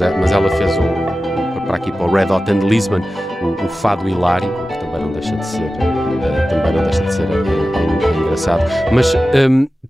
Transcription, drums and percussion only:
0.23 bombo low
0.52 bombo rim, bombo low
0.66 bombo low
0.80 bombo low
1.07 bombo rim
5.82 bombo low
6.23 bombo low
6.38 bombo low
6.65 bombo rim, bombo low
6.79 bombo low
6.93 bombo low
7.34 bombo low
7.48 bombo low
7.76 bombo rim, bombo low
7.90 bombo low
8.05 bombo low
8.46 bombo low
8.60 bombo low
8.87 bombo rim, bombo low
9.02 bombo low
9.15 bombo low

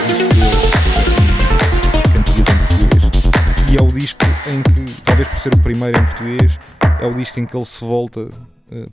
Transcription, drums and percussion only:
0.09 closed hi-hat, cabasa
0.14 closed hi-hat
0.20 closed hi-hat, cabasa
0.25 closed hi-hat
0.31 kick, closed hi-hat, cabasa
0.41 closed hi-hat, cabasa
0.52 open hi-hat, cabasa
0.63 closed hi-hat, cabasa
0.74 kick, clap, closed hi-hat, cabasa
0.85 closed hi-hat, cabasa
0.96 open hi-hat, cabasa
1.07 closed hi-hat, cabasa
1.18 kick, closed hi-hat, cabasa
1.28 closed hi-hat, cabasa
1.39 open hi-hat, cabasa
1.50 closed hi-hat, cabasa
1.61 kick, clap, closed hi-hat, cabasa
1.72 closed hi-hat, cabasa
1.83 open hi-hat, cabasa
1.94 closed hi-hat, cabasa
2.05 kick, closed hi-hat, cabasa
2.15 closed hi-hat, cabasa
2.26 open hi-hat, cabasa
2.37 closed hi-hat, cabasa
2.48 kick, clap, closed hi-hat, cabasa
2.59 closed hi-hat, cabasa
2.70 open hi-hat, cabasa
2.81 closed hi-hat, cabasa
2.92 kick, closed hi-hat, cabasa
3.02 closed hi-hat, cabasa
3.13 open hi-hat, cabasa
3.24 closed hi-hat, cabasa
3.35 kick, clap, closed hi-hat, cabasa
3.46 closed hi-hat, cabasa
3.57 open hi-hat, cabasa
3.67 closed hi-hat, cabasa
3.78 kick, closed hi-hat
3.89 closed hi-hat
4.00 open hi-hat
4.11 closed hi-hat
4.22 kick, clap, closed hi-hat
4.33 closed hi-hat
4.44 open hi-hat
4.55 closed hi-hat
4.65 kick, closed hi-hat
4.76 closed hi-hat
4.87 open hi-hat
4.98 closed hi-hat
5.09 kick, clap
5.20 closed hi-hat
5.31 open hi-hat
5.42 closed hi-hat
5.52 kick, closed hi-hat
5.63 closed hi-hat
5.74 open hi-hat
5.85 closed hi-hat
5.96 kick, clap
6.07 closed hi-hat
6.18 open hi-hat
6.28 closed hi-hat
6.39 kick
6.50 closed hi-hat
6.61 open hi-hat
6.72 closed hi-hat
6.83 kick, clap
7.05 open hi-hat
7.15 closed hi-hat

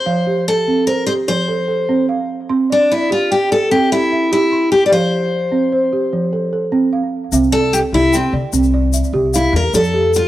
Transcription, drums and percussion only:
7.32 shaker
7.43 shaker
7.74 shaker
8.13 shaker
8.53 shaker
8.63 shaker
8.93 shaker
9.04 shaker
9.34 shaker
9.74 shaker
9.84 shaker
10.14 shaker

